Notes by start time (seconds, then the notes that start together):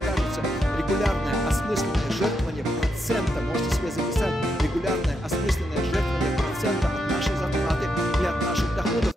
0.00 A#1 G3 C4 D4 D#4 F4 G4 C5, closed hi-hat, tambourine
0.17 A1 C4 D#4, kick, cross-stick, closed hi-hat
0.43 F#1 G3 C4 D4 D#4 F4 G4 C5, closed hi-hat, tambourine
0.61 G1 A#3 D4, kick, closed hi-hat
0.88 G3 A#3 D4 G4 A#4, closed hi-hat, tambourine
1.06 F1 G4 A#4, kick, cross-stick, closed hi-hat
1.32 G3 A#3 D4 G4 A#4, closed hi-hat, tambourine
1.50 G1, kick, closed hi-hat
1.76 A1 G3 A#3 D4 G4 A#4, closed hi-hat, tambourine
1.95 A#1, kick, snare
2.10 snare
2.21 A1 G3 A#3 D4 G4 A#4, snare, tambourine
2.39 A#1, kick, closed hi-hat
2.65 F3 A#3 D4 F4 A#4, closed hi-hat, tambourine
2.83 A1 F4 A#4, kick, cross-stick, closed hi-hat
3.09 F3 A#3 D4 F4 A4 A#4, closed hi-hat, tambourine
3.19 D#4 G4
3.27 A#1 D4 F4, kick, closed hi-hat
3.54 C2 F3 A#3 D4 F4 A#4, closed hi-hat, tambourine
3.72 D2, muted hollow-body jazz guitar stroke, kick, cross-stick, closed hi-hat
3.98 F3 A#3 D4 F4 A#4, closed hi-hat, tambourine
4.16 F1 F4 A4, kick, closed hi-hat
4.42 F3 A3 C4 F4 A4, closed hi-hat, tambourine
4.60 G1 F4 A4, kick, cross-stick, closed hi-hat
4.86 F3 A3 C4 F4 A4, closed hi-hat, tambourine
5.04 A1, kick, closed hi-hat
5.31 C2 F3 A3 C4 F4 A4, closed hi-hat, tambourine
5.49 D#2, kick, cross-stick, closed hi-hat
5.75 B1 F3 A3 C4 F4 A4, closed hi-hat, tambourine
5.93 C2 C4 F4, kick, closed hi-hat
6.20 G3 C4 D#4 G4, closed hi-hat, tambourine
6.37 A1 D#4 G4, kick, cross-stick, closed hi-hat
6.51 D4 F4
6.64 G3 C4 D#4 G4, closed hi-hat, tambourine
6.82 G1 G3 D4, kick, closed hi-hat
7.09 A#1 G3 C4 D#4 G4, closed hi-hat, tambourine
7.26 C2, muted hollow-body jazz guitar stroke, kick, cross-stick, closed hi-hat
7.52 G3 A#3 C4 D4 D#4 G4, closed hi-hat, tambourine
7.70 A#1, kick, closed hi-hat
7.96 F3 A#3 D4 F4, closed hi-hat, tambourine
8.14 D2 D4 F4, kick, cross-stick, closed hi-hat
8.40 F3 A#3 D4 F4, closed hi-hat, tambourine
8.58 A1, kick, snare
8.84 A#1 F3 A#3 D4 F4, snare, tambourine
9.02 D2, kick, snare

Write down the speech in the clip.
кажется. Регулярное осмысленное жертвование процента, можете себе записать, регулярное осмысленное жертвование процента от нашей зарплаты или от наших доходов.